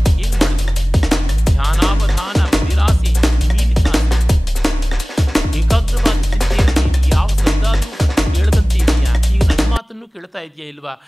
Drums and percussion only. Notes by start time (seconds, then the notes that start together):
0.05 kick, closed hi-hat, cabasa
0.23 closed hi-hat, cabasa
0.32 snare, closed hi-hat, cabasa
0.41 snare, closed hi-hat, cabasa
0.50 closed hi-hat
0.59 closed hi-hat, cabasa
0.68 cross-stick
0.76 closed hi-hat, cabasa
0.94 kick, closed hi-hat
1.03 cross-stick, snare
1.11 snare, closed hi-hat, cabasa
1.29 cross-stick, closed hi-hat, cabasa
1.38 closed hi-hat, cabasa
1.47 kick, closed hi-hat, cabasa
1.64 closed hi-hat
1.74 snare, closed hi-hat, cabasa
1.82 snare, closed hi-hat, cabasa
2.00 closed hi-hat
2.09 cross-stick, snare
2.17 closed hi-hat, open hi-hat, cabasa
2.27 snare
2.35 kick, snare, closed hi-hat
2.45 snare
2.53 snare, closed hi-hat, cabasa
2.62 kick
2.70 closed hi-hat, cabasa
2.80 closed hi-hat
2.88 kick, closed hi-hat, cabasa
3.05 closed hi-hat, cabasa
3.15 snare, closed hi-hat, cabasa
3.23 snare, closed hi-hat, cabasa
3.32 closed hi-hat
3.41 closed hi-hat, cabasa
3.50 cross-stick
3.58 closed hi-hat, cabasa
3.76 kick, closed hi-hat
3.85 cross-stick, snare
3.94 snare, closed hi-hat, cabasa
4.11 cross-stick, snare, closed hi-hat, cabasa
4.21 closed hi-hat, cabasa
4.29 kick, closed hi-hat, cabasa
4.47 closed hi-hat
4.55 snare, closed hi-hat, cabasa
4.65 snare, closed hi-hat, cabasa
4.82 closed hi-hat
4.91 cross-stick, snare
5.00 closed hi-hat, open hi-hat, cabasa
5.09 snare
5.18 kick, snare, closed hi-hat
5.27 snare
5.35 snare, closed hi-hat, cabasa
5.44 kick
5.53 closed hi-hat, cabasa
5.62 closed hi-hat
5.70 kick, closed hi-hat, cabasa
5.88 closed hi-hat, cabasa
5.97 snare, closed hi-hat, cabasa
6.06 snare, closed hi-hat, cabasa
6.15 closed hi-hat
6.23 closed hi-hat, cabasa
6.33 cross-stick
6.41 snare, closed hi-hat, cabasa
6.50 snare, closed hi-hat
6.58 kick, snare, closed hi-hat
6.68 cross-stick, snare
6.76 snare, closed hi-hat, cabasa
6.85 kick
6.94 cross-stick, closed hi-hat, cabasa
7.03 closed hi-hat, cabasa
7.12 kick, closed hi-hat, cabasa
7.28 closed hi-hat
7.38 snare, closed hi-hat, cabasa
7.46 snare, closed hi-hat, cabasa
7.64 closed hi-hat
7.74 cross-stick, snare
7.82 closed hi-hat, open hi-hat, cabasa
7.92 snare
8.00 kick, snare, closed hi-hat
8.09 snare
8.17 snare, closed hi-hat, cabasa
8.26 kick
8.35 closed hi-hat, cabasa
8.44 closed hi-hat
8.53 kick, closed hi-hat, cabasa
8.70 closed hi-hat, cabasa
8.79 snare, closed hi-hat, cabasa
8.87 snare, closed hi-hat, cabasa
8.97 closed hi-hat
9.05 closed hi-hat, cabasa
9.15 cross-stick
9.23 closed hi-hat, cabasa
9.41 kick, closed hi-hat
9.50 cross-stick, snare
9.58 snare, closed hi-hat, cabasa